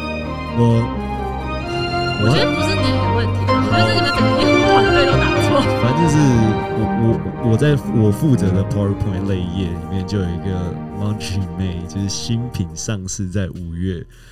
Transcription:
Already playing: D#2 D#4 D#5 D#6
0.27 C4 C5 C6
0.50 A#3 A#4 A#5
0.73 C2 C4 C5 C6
0.96 G#3 G#4 G#5
1.20 G3 G4 G5
1.42 D#4 D#5 D#6
1.65 F1 F2 F4 F5 F6
2.35 D4 D5 D6
2.58 G1 G2 D#4 D#5 D#6
2.81 C4 C5 C6
3.03 A#3 A#4 A#5
3.49 G#1 G#2 C4 C5 C6
3.60 G#2
3.71 G#1 G#2 F4 F5 F6
3.83 G#2
3.94 A1 A2 F4 F5 F6
4.17 A1 A2 C4 C5 C6
4.40 A#1 A#2 D4 D5 D6
4.52 A#2
4.63 A#1 A#2 G4 G5 G6
4.76 A#2
4.87 C2 C3 F4 F5 F6
5.11 C2 C3 D#4 D#5 D#6
5.34 G#1 G#2 D4 D5 D6
5.47 G#2
5.57 G#1 G#2 C4 C5 C6
5.70 G#2
5.82 A#1 A#2 A#3 A#4 A#5
6.07 A#1 A#2
6.20 G#3 G#4 G#5
6.32 D#2 D#3 G3 G4 G5
6.45 D#3
6.58 D#2 D#3
6.71 D#3
6.83 D#2 G3
7.08 D#2 D#3
7.26 F3
7.32 D#2 D#3 A#3 G4 D#5
7.56 D#4 A#4
7.70 G3
7.81 C2 G#3 C4 G4 D#5
8.05 G3 D#4 C5
8.30 G#1 F3 C4 G#4 D#5
8.56 D#3 D#4 C5
8.69 D3
8.82 A#1 G#3 G#4 D5
9.11 A#3 F4 A#4
9.40 D#2 D#3 A#3 G4 A#4

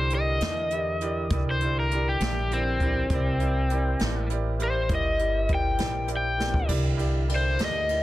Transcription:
Already playing: C2 D3 E4 G4 A#4 C5
0.10 E4 G4 A#4 D5, closed hi-hat
0.15 D#5
0.41 E2 E4 G4 A#4 D5, snare, closed hi-hat
0.70 E4 G4 A#4 D5, closed hi-hat
1.01 E4 G4 A#4 D5, closed hi-hat
1.30 C2 E4 G4 A#4 D5, kick, closed hi-hat
1.51 C5
1.61 E4 G4 A#4 D5, closed hi-hat
1.79 A#4
1.91 E4 G4 A#4 D5, closed hi-hat
2.09 G4
2.20 A#1 E4 G4 A#4 D5, snare, closed hi-hat
2.51 C4 E4 G4 A#4 D5, closed hi-hat
2.80 E4 G4 A#4 D5, kick, closed hi-hat
3.10 C2 E4 G4 A#4 C5 D5, kick, closed hi-hat
3.40 E4 G4 A#4 D5, closed hi-hat
3.70 E4 G4 A#4 D5, closed hi-hat
3.99 A1 E4 G4 A#4 D5, snare, closed hi-hat
4.30 E4 G4 A#4 D5, closed hi-hat
4.59 E4 G4 A#4 D5, closed hi-hat
4.63 C5
4.89 G1 E4 G4 A#4 D5, kick, closed hi-hat
4.95 D#5
5.19 E4 G4 A#4 D5, closed hi-hat
5.49 E4 G4 A#4 D5, kick, closed hi-hat
5.54 G5
5.78 A#1 E4 G4 A#4 D5, snare, closed hi-hat
6.08 E4 G4 A#4 D5, closed hi-hat
6.17 G5
6.38 A3 B3 E4 G4 A#4 D5, snare
6.45 C4 D4
6.50 E4 F4, kick
6.56 G4 A4
6.63 B4 C5
6.67 C2 D3 E4 G4 A#4 D5, kick, crash
6.97 E4 G4 A#4 D5, ride
7.28 E4 G4 A#4 D5, ride
7.36 C5
7.59 D2 E4 G4 A#4 D5, snare, ride
7.65 D#5
7.89 E4 G4 A#4 D5, ride

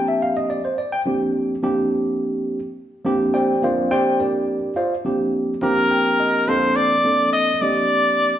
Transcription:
Already playing: F3 A#3 C4 D4 G4
0.08 E5
0.22 F5
0.37 D#5
0.50 D5
0.65 C5
0.78 D5
0.92 G5
1.06 F3 A#3 C4 D4 G4
1.63 F3 A#3 C4 D4 G4
3.05 F3 A#3 C4 D4 G4
3.34 G4 C5 D5 G5
3.62 F3 A#3 C4 D4 F4 A#4 C5 D5 F5
3.91 G4 C5 D5 G5
4.20 D4 G4 A#4 D5
4.76 F4 C5 D5 F5
5.05 F3 A#3 C4 D4 G4
5.62 F3 A#3 C4 D4 G4 A#4
5.91 G5
6.20 D#5
6.47 F3 A#3 C4 D4 A4 C5
6.76 D5
7.04 F3 A#3 C4 D4 A4
7.33 D#5
7.61 F3 A#3 C4 D4 G4 D5

